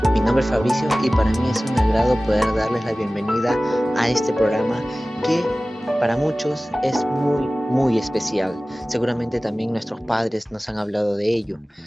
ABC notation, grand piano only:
X:1
M:4/4
L:1/8
Q:1/4=139
K:Bm
V:1 name="Grand piano"
[A,CEGA]8- | [A,CEGA]8 | [B,DFA]8- | [B,DFA]8 |
[B,DFA]8- | [B,DFA]8 |]